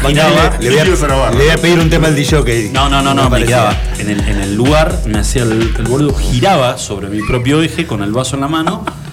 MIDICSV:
0, 0, Header, 1, 4, 480
1, 0, Start_track
1, 0, Tempo, 476190
1, 382, Time_signature, 4, 2, 24, 8
1, 8811, End_track
2, 0, Start_track
2, 0, Title_t, "Analog synth pad"
2, 0, Program_c, 0, 89
2, 0, Note_on_c, 0, 49, 84
2, 0, Note_on_c, 0, 54, 74
2, 0, Note_on_c, 0, 66, 76
2, 0, Note_on_c, 0, 71, 87
2, 6101, Note_off_c, 0, 54, 0
2, 6102, Note_off_c, 0, 49, 0
2, 6102, Note_off_c, 0, 66, 0
2, 6102, Note_off_c, 0, 71, 0
2, 6142, Note_on_c, 0, 54, 67
2, 6143, Note_on_c, 0, 49, 74
2, 6143, Note_on_c, 0, 66, 66
2, 6143, Note_on_c, 0, 73, 83
2, 6365, Note_off_c, 0, 54, 0
2, 6366, Note_off_c, 0, 49, 0
2, 6366, Note_off_c, 0, 66, 0
2, 6366, Note_off_c, 0, 73, 0
2, 8811, End_track
3, 0, Start_track
3, 0, Title_t, "FM bass"
3, 0, Program_c, 1, 39
3, 6141, Note_on_c, 1, 30, 97
3, 6365, Note_off_c, 1, 30, 0
3, 8811, End_track
4, 0, Start_track
4, 0, Title_t, "Drums"
4, 38, Note_on_c, 9, 42, 50
4, 139, Note_off_c, 9, 42, 0
4, 142, Note_on_c, 9, 46, 96
4, 243, Note_off_c, 9, 46, 0
4, 279, Note_on_c, 9, 42, 34
4, 379, Note_off_c, 9, 42, 0
4, 382, Note_on_c, 9, 36, 116
4, 382, Note_on_c, 9, 42, 79
4, 483, Note_off_c, 9, 36, 0
4, 483, Note_off_c, 9, 42, 0
4, 519, Note_on_c, 9, 42, 54
4, 619, Note_off_c, 9, 42, 0
4, 622, Note_on_c, 9, 46, 102
4, 723, Note_off_c, 9, 46, 0
4, 858, Note_on_c, 9, 39, 118
4, 862, Note_on_c, 9, 36, 114
4, 862, Note_on_c, 9, 42, 81
4, 959, Note_off_c, 9, 39, 0
4, 962, Note_off_c, 9, 42, 0
4, 963, Note_off_c, 9, 36, 0
4, 998, Note_on_c, 9, 42, 52
4, 1099, Note_off_c, 9, 42, 0
4, 1101, Note_on_c, 9, 46, 93
4, 1102, Note_on_c, 9, 36, 57
4, 1201, Note_off_c, 9, 46, 0
4, 1203, Note_off_c, 9, 36, 0
4, 1341, Note_on_c, 9, 42, 81
4, 1342, Note_on_c, 9, 36, 109
4, 1442, Note_off_c, 9, 42, 0
4, 1443, Note_off_c, 9, 36, 0
4, 1477, Note_on_c, 9, 42, 55
4, 1578, Note_off_c, 9, 42, 0
4, 1581, Note_on_c, 9, 46, 105
4, 1682, Note_off_c, 9, 46, 0
4, 1714, Note_on_c, 9, 39, 35
4, 1717, Note_on_c, 9, 42, 38
4, 1815, Note_off_c, 9, 39, 0
4, 1817, Note_on_c, 9, 39, 113
4, 1818, Note_off_c, 9, 42, 0
4, 1820, Note_on_c, 9, 42, 82
4, 1822, Note_on_c, 9, 36, 110
4, 1918, Note_off_c, 9, 39, 0
4, 1921, Note_off_c, 9, 42, 0
4, 1923, Note_off_c, 9, 36, 0
4, 1957, Note_on_c, 9, 42, 52
4, 2058, Note_off_c, 9, 42, 0
4, 2061, Note_on_c, 9, 37, 83
4, 2061, Note_on_c, 9, 46, 93
4, 2162, Note_off_c, 9, 37, 0
4, 2162, Note_off_c, 9, 46, 0
4, 2197, Note_on_c, 9, 42, 36
4, 2298, Note_off_c, 9, 42, 0
4, 2301, Note_on_c, 9, 42, 84
4, 2302, Note_on_c, 9, 36, 116
4, 2402, Note_off_c, 9, 42, 0
4, 2403, Note_off_c, 9, 36, 0
4, 2438, Note_on_c, 9, 42, 55
4, 2538, Note_off_c, 9, 42, 0
4, 2541, Note_on_c, 9, 46, 102
4, 2642, Note_off_c, 9, 46, 0
4, 2778, Note_on_c, 9, 39, 121
4, 2781, Note_on_c, 9, 42, 83
4, 2782, Note_on_c, 9, 36, 110
4, 2878, Note_off_c, 9, 39, 0
4, 2882, Note_off_c, 9, 42, 0
4, 2883, Note_off_c, 9, 36, 0
4, 2918, Note_on_c, 9, 42, 54
4, 3019, Note_off_c, 9, 42, 0
4, 3021, Note_on_c, 9, 46, 86
4, 3122, Note_off_c, 9, 46, 0
4, 3261, Note_on_c, 9, 42, 83
4, 3262, Note_on_c, 9, 36, 106
4, 3362, Note_off_c, 9, 42, 0
4, 3363, Note_off_c, 9, 36, 0
4, 3398, Note_on_c, 9, 42, 55
4, 3499, Note_off_c, 9, 42, 0
4, 3501, Note_on_c, 9, 37, 89
4, 3501, Note_on_c, 9, 46, 103
4, 3602, Note_off_c, 9, 37, 0
4, 3602, Note_off_c, 9, 46, 0
4, 3738, Note_on_c, 9, 39, 115
4, 3741, Note_on_c, 9, 42, 82
4, 3742, Note_on_c, 9, 36, 116
4, 3838, Note_off_c, 9, 39, 0
4, 3842, Note_off_c, 9, 36, 0
4, 3842, Note_off_c, 9, 42, 0
4, 3878, Note_on_c, 9, 42, 53
4, 3979, Note_off_c, 9, 42, 0
4, 3982, Note_on_c, 9, 46, 90
4, 4082, Note_off_c, 9, 46, 0
4, 4118, Note_on_c, 9, 42, 38
4, 4219, Note_off_c, 9, 42, 0
4, 4221, Note_on_c, 9, 36, 115
4, 4222, Note_on_c, 9, 42, 85
4, 4322, Note_off_c, 9, 36, 0
4, 4323, Note_off_c, 9, 42, 0
4, 4358, Note_on_c, 9, 42, 56
4, 4459, Note_off_c, 9, 42, 0
4, 4462, Note_on_c, 9, 46, 104
4, 4563, Note_off_c, 9, 46, 0
4, 4698, Note_on_c, 9, 39, 126
4, 4702, Note_on_c, 9, 36, 111
4, 4702, Note_on_c, 9, 42, 85
4, 4799, Note_off_c, 9, 39, 0
4, 4802, Note_off_c, 9, 36, 0
4, 4802, Note_off_c, 9, 42, 0
4, 4838, Note_on_c, 9, 42, 55
4, 4939, Note_off_c, 9, 42, 0
4, 4942, Note_on_c, 9, 36, 57
4, 4942, Note_on_c, 9, 46, 89
4, 5042, Note_off_c, 9, 36, 0
4, 5043, Note_off_c, 9, 46, 0
4, 5079, Note_on_c, 9, 42, 40
4, 5180, Note_off_c, 9, 42, 0
4, 5182, Note_on_c, 9, 36, 115
4, 5182, Note_on_c, 9, 42, 87
4, 5282, Note_off_c, 9, 36, 0
4, 5283, Note_off_c, 9, 42, 0
4, 5319, Note_on_c, 9, 42, 57
4, 5420, Note_off_c, 9, 42, 0
4, 5422, Note_on_c, 9, 46, 105
4, 5523, Note_off_c, 9, 46, 0
4, 5555, Note_on_c, 9, 39, 38
4, 5559, Note_on_c, 9, 37, 82
4, 5656, Note_off_c, 9, 39, 0
4, 5658, Note_on_c, 9, 39, 123
4, 5660, Note_off_c, 9, 37, 0
4, 5662, Note_on_c, 9, 36, 115
4, 5662, Note_on_c, 9, 42, 85
4, 5759, Note_off_c, 9, 39, 0
4, 5762, Note_off_c, 9, 36, 0
4, 5763, Note_off_c, 9, 42, 0
4, 5799, Note_on_c, 9, 37, 82
4, 5799, Note_on_c, 9, 42, 54
4, 5900, Note_off_c, 9, 37, 0
4, 5900, Note_off_c, 9, 42, 0
4, 5902, Note_on_c, 9, 37, 79
4, 5902, Note_on_c, 9, 46, 93
4, 6002, Note_off_c, 9, 37, 0
4, 6002, Note_off_c, 9, 46, 0
4, 6039, Note_on_c, 9, 42, 39
4, 6140, Note_off_c, 9, 42, 0
4, 6142, Note_on_c, 9, 36, 115
4, 6142, Note_on_c, 9, 49, 89
4, 6243, Note_off_c, 9, 36, 0
4, 6243, Note_off_c, 9, 49, 0
4, 8811, End_track
0, 0, End_of_file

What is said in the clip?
giraba. le, a, le voy a pedir un tema al DJ. No, no, no, no, me quedaba en el, en el lugar, me hacía el, el boludo, giraba sobre mi propio eje con el vaso en la mano